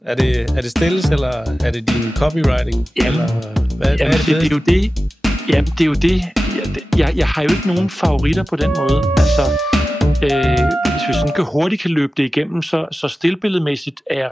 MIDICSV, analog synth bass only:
0, 0, Header, 1, 2, 480
1, 0, Start_track
1, 0, Key_signature, -1, "minor"
1, 0, Tempo, 560748
1, 169, Time_signature, 4, 2, 24, 8
1, 9763, End_track
2, 0, Start_track
2, 0, Title_t, "Analog synth bass"
2, 0, Program_c, 0, 38
2, 169, Note_on_c, 0, 38, 108
2, 263, Note_off_c, 0, 38, 0
2, 409, Note_on_c, 0, 38, 94
2, 503, Note_off_c, 0, 38, 0
2, 649, Note_on_c, 0, 38, 98
2, 743, Note_off_c, 0, 38, 0
2, 889, Note_on_c, 0, 50, 97
2, 983, Note_off_c, 0, 50, 0
2, 1249, Note_on_c, 0, 38, 94
2, 1343, Note_off_c, 0, 38, 0
2, 1370, Note_on_c, 0, 38, 94
2, 1463, Note_off_c, 0, 38, 0
2, 1609, Note_on_c, 0, 38, 100
2, 1703, Note_off_c, 0, 38, 0
2, 1850, Note_on_c, 0, 33, 89
2, 1943, Note_off_c, 0, 33, 0
2, 2089, Note_on_c, 0, 34, 107
2, 2183, Note_off_c, 0, 34, 0
2, 2330, Note_on_c, 0, 34, 94
2, 2423, Note_off_c, 0, 34, 0
2, 2569, Note_on_c, 0, 34, 101
2, 2663, Note_off_c, 0, 34, 0
2, 2809, Note_on_c, 0, 46, 93
2, 2903, Note_off_c, 0, 46, 0
2, 3169, Note_on_c, 0, 34, 90
2, 3263, Note_off_c, 0, 34, 0
2, 3291, Note_on_c, 0, 34, 105
2, 3384, Note_off_c, 0, 34, 0
2, 3529, Note_on_c, 0, 36, 88
2, 3623, Note_off_c, 0, 36, 0
2, 3769, Note_on_c, 0, 31, 87
2, 3863, Note_off_c, 0, 31, 0
2, 4009, Note_on_c, 0, 31, 104
2, 4103, Note_off_c, 0, 31, 0
2, 4249, Note_on_c, 0, 31, 94
2, 4343, Note_off_c, 0, 31, 0
2, 4489, Note_on_c, 0, 31, 107
2, 4583, Note_off_c, 0, 31, 0
2, 4729, Note_on_c, 0, 43, 104
2, 4823, Note_off_c, 0, 43, 0
2, 5089, Note_on_c, 0, 31, 96
2, 5183, Note_off_c, 0, 31, 0
2, 5210, Note_on_c, 0, 31, 93
2, 5304, Note_off_c, 0, 31, 0
2, 5449, Note_on_c, 0, 31, 93
2, 5543, Note_off_c, 0, 31, 0
2, 5689, Note_on_c, 0, 31, 101
2, 5783, Note_off_c, 0, 31, 0
2, 5929, Note_on_c, 0, 33, 101
2, 6023, Note_off_c, 0, 33, 0
2, 6169, Note_on_c, 0, 33, 95
2, 6263, Note_off_c, 0, 33, 0
2, 6409, Note_on_c, 0, 33, 99
2, 6503, Note_off_c, 0, 33, 0
2, 6649, Note_on_c, 0, 45, 99
2, 6743, Note_off_c, 0, 45, 0
2, 7009, Note_on_c, 0, 33, 92
2, 7103, Note_off_c, 0, 33, 0
2, 7129, Note_on_c, 0, 33, 105
2, 7223, Note_off_c, 0, 33, 0
2, 7369, Note_on_c, 0, 37, 91
2, 7463, Note_off_c, 0, 37, 0
2, 7610, Note_on_c, 0, 33, 89
2, 7704, Note_off_c, 0, 33, 0
2, 7849, Note_on_c, 0, 38, 113
2, 7943, Note_off_c, 0, 38, 0
2, 8090, Note_on_c, 0, 38, 98
2, 8183, Note_off_c, 0, 38, 0
2, 8330, Note_on_c, 0, 38, 109
2, 8423, Note_off_c, 0, 38, 0
2, 8569, Note_on_c, 0, 50, 103
2, 8663, Note_off_c, 0, 50, 0
2, 8930, Note_on_c, 0, 38, 102
2, 9024, Note_off_c, 0, 38, 0
2, 9049, Note_on_c, 0, 38, 98
2, 9143, Note_off_c, 0, 38, 0
2, 9290, Note_on_c, 0, 38, 110
2, 9383, Note_off_c, 0, 38, 0
2, 9529, Note_on_c, 0, 33, 96
2, 9623, Note_off_c, 0, 33, 0
2, 9763, End_track
0, 0, End_of_file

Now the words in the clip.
Er det, er det stilles, eller er det din copywriting? Jamen, eller hvad, hvad er Jamen, det det er jo det, ja, det er jo det, jeg, jeg, jeg har jo ikke nogen favoritter på den måde, altså, øh, hvis vi sådan kan hurtigt kan løbe det igennem, så, så stillbilledmæssigt er jeg